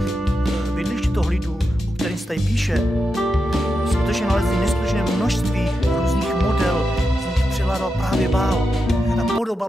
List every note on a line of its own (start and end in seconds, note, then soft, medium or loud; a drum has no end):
0.00 2.71 G3 medium
0.00 2.00 D4 medium
0.00 2.72 D4 medium
0.00 2.73 F4 soft
0.00 2.74 B4 medium
0.07 closed hi-hat medium
0.07 muted conga soft
0.27 0.75 B1 medium
0.27 kick medium
0.27 closed hi-hat soft
0.46 snare medium
0.46 closed hi-hat medium
0.46 high conga medium
0.65 closed hi-hat soft
0.84 muted fingered electric bass stroke soft
0.84 closed hi-hat medium
0.84 muted conga soft
1.03 1.52 B1 medium
1.03 kick medium
1.03 closed hi-hat soft
1.23 kick medium
1.23 closed hi-hat medium
1.42 closed hi-hat soft
1.61 1.93 A1 medium
1.61 kick medium
1.61 closed hi-hat medium
1.61 muted conga soft
1.79 closed hi-hat soft
1.99 snare loud
1.99 closed hi-hat medium
1.99 high conga medium
2.19 closed hi-hat medium
2.37 2.70 G1 medium
2.37 open hi-hat medium
2.37 high conga medium
2.57 snare soft
2.57 closed hi-hat medium
2.73 3.08 A#1 loud
2.73 5.77 A#3 medium
2.73 5.79 A#3 medium
2.73 5.78 F4 medium
2.73 5.79 A4 medium
2.73 5.79 D5 medium
2.73 kick loud
2.73 closed hi-hat medium
2.73 muted conga soft
2.79 5.80 D5 medium
3.14 3.88 G4 loud
3.14 closed hi-hat medium
3.14 muted conga soft
3.34 3.50 D2 medium
3.34 kick medium
3.53 3.85 D2 medium
3.53 snare medium
3.53 closed hi-hat medium
3.53 high conga medium
3.90 4.08 A#1 medium
3.90 4.28 F4 medium
3.90 kick medium
3.90 closed hi-hat medium
3.90 muted conga soft
4.30 4.62 A1 medium
4.30 5.10 F4 loud
4.30 kick medium
4.30 closed hi-hat medium
4.51 snare soft
4.68 kick medium
4.68 closed hi-hat medium
4.68 muted conga soft
4.68 low conga medium
4.88 5.04 A1 medium
5.06 5.84 D4 medium
5.06 snare loud
5.06 closed hi-hat medium
5.06 high conga medium
5.26 5.42 A#1 medium
5.44 5.77 A#1 medium
5.44 closed hi-hat medium
5.44 high conga medium
5.65 snare soft
5.80 6.15 C2 loud
5.80 8.08 C4 medium
5.80 8.09 C4 medium
5.80 8.09 G4 soft
5.80 8.09 B4 medium
5.80 8.10 B4 medium
5.80 8.09 E5 medium
5.80 kick loud
5.80 closed hi-hat medium
5.86 6.25 E4 medium
5.86 5.91 D#5 soft
5.92 8.14 E5 medium
6.21 6.99 G4 medium
6.21 closed hi-hat medium
6.21 muted conga medium
6.41 6.57 B1 medium
6.41 kick medium
6.59 6.92 A1 medium
6.59 snare loud
6.59 closed hi-hat medium
6.59 high conga medium
6.97 7.14 B1 medium
6.97 kick medium
6.97 closed hi-hat medium
6.97 muted conga soft
7.37 7.68 C2 medium
7.37 kick medium
7.37 closed hi-hat medium
7.74 closed hi-hat medium
7.74 muted conga soft
7.95 8.10 A1 medium
8.11 8.29 B1 loud
8.11 8.89 B3 medium
8.11 8.89 D#4 medium
8.11 8.89 F#4 medium
8.11 8.90 A#4 medium
8.11 8.88 B4 medium
8.11 8.90 D#5 medium
8.11 8.88 F#5 medium
8.11 snare loud
8.11 closed hi-hat medium
8.11 high conga medium
8.32 8.48 B1 medium
8.32 kick medium
8.51 8.84 G#1 medium
8.51 closed hi-hat medium
8.51 high conga medium
8.72 snare soft
8.87 9.22 A#1 loud
8.87 9.38 A3 medium
8.87 9.38 A#3 medium
8.87 9.38 F4 medium
8.87 9.38 D5 medium
8.87 9.38 A#5 loud
8.87 kick loud
8.87 closed hi-hat medium
8.87 muted conga soft
8.93 9.38 D5 medium
9.28 9.38 G4 loud
9.28 closed hi-hat medium
9.28 muted conga medium